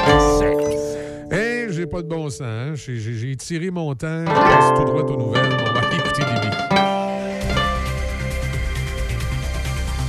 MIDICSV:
0, 0, Header, 1, 2, 480
1, 0, Start_track
1, 0, Tempo, 1081081
1, 31, Time_signature, 4, 2, 24, 8
1, 511, Tempo, 1117318
1, 2431, Tempo, 1094891
1, 3624, End_track
2, 0, Start_track
2, 0, Title_t, "Guzheng"
2, 0, Program_c, 0, 107
2, 0, Note_on_c, 0, 55, 50
2, 0, Note_on_c, 0, 72, 62
2, 0, Note_on_c, 0, 79, 37
2, 0, Note_on_c, 0, 81, 32
2, 0, Note_on_c, 0, 84, 32
2, 0, Note_on_c, 0, 86, 29
2, 14, Note_on_c, 0, 77, 38
2, 27, Note_on_c, 0, 50, 47
2, 41, Note_on_c, 0, 74, 62
2, 492, Note_off_c, 0, 86, 0
2, 508, Note_off_c, 0, 55, 0
2, 548, Note_off_c, 0, 84, 0
2, 625, Note_off_c, 0, 81, 0
2, 664, Note_off_c, 0, 72, 0
2, 683, Note_off_c, 0, 79, 0
2, 747, Note_off_c, 0, 77, 0
2, 849, Note_off_c, 0, 74, 0
2, 1473, Note_off_c, 0, 50, 0
2, 1848, Note_on_c, 0, 55, 25
2, 1863, Note_on_c, 0, 57, 27
2, 1885, Note_on_c, 0, 60, 28
2, 1892, Note_on_c, 0, 62, 32
2, 1911, Note_on_c, 0, 65, 34
2, 1928, Note_on_c, 0, 67, 36
2, 1934, Note_on_c, 0, 69, 39
2, 1937, Note_off_c, 0, 55, 0
2, 1948, Note_on_c, 0, 48, 43
2, 1958, Note_on_c, 0, 72, 57
2, 2316, Note_on_c, 0, 74, 61
2, 2350, Note_off_c, 0, 74, 0
2, 2352, Note_on_c, 0, 74, 42
2, 2380, Note_off_c, 0, 74, 0
2, 2382, Note_on_c, 0, 74, 42
2, 2414, Note_off_c, 0, 74, 0
2, 2416, Note_on_c, 0, 74, 36
2, 2446, Note_off_c, 0, 74, 0
2, 2448, Note_on_c, 0, 74, 41
2, 2487, Note_off_c, 0, 74, 0
2, 2489, Note_on_c, 0, 74, 35
2, 2519, Note_off_c, 0, 74, 0
2, 2521, Note_on_c, 0, 74, 41
2, 2556, Note_off_c, 0, 74, 0
2, 2558, Note_on_c, 0, 74, 35
2, 2589, Note_off_c, 0, 74, 0
2, 2591, Note_on_c, 0, 74, 42
2, 2618, Note_off_c, 0, 74, 0
2, 2619, Note_on_c, 0, 74, 41
2, 2690, Note_on_c, 0, 77, 58
2, 2714, Note_off_c, 0, 77, 0
2, 2716, Note_on_c, 0, 77, 45
2, 2754, Note_off_c, 0, 77, 0
2, 2755, Note_on_c, 0, 77, 51
2, 2781, Note_off_c, 0, 77, 0
2, 2782, Note_on_c, 0, 77, 47
2, 2817, Note_off_c, 0, 72, 0
2, 2824, Note_off_c, 0, 77, 0
2, 2826, Note_on_c, 0, 77, 54
2, 2854, Note_off_c, 0, 77, 0
2, 2855, Note_on_c, 0, 77, 45
2, 2886, Note_off_c, 0, 69, 0
2, 2907, Note_on_c, 0, 55, 42
2, 2931, Note_on_c, 0, 79, 74
2, 2951, Note_off_c, 0, 67, 0
2, 3008, Note_off_c, 0, 65, 0
2, 3108, Note_off_c, 0, 62, 0
2, 3191, Note_off_c, 0, 60, 0
2, 3251, Note_off_c, 0, 77, 0
2, 3253, Note_on_c, 0, 77, 43
2, 3282, Note_off_c, 0, 74, 0
2, 3284, Note_on_c, 0, 74, 57
2, 3310, Note_off_c, 0, 57, 0
2, 3392, Note_off_c, 0, 48, 0
2, 3612, Note_off_c, 0, 79, 0
2, 3624, Note_off_c, 0, 55, 0
2, 3624, Note_off_c, 0, 74, 0
2, 3624, Note_off_c, 0, 77, 0
2, 3624, End_track
0, 0, End_of_file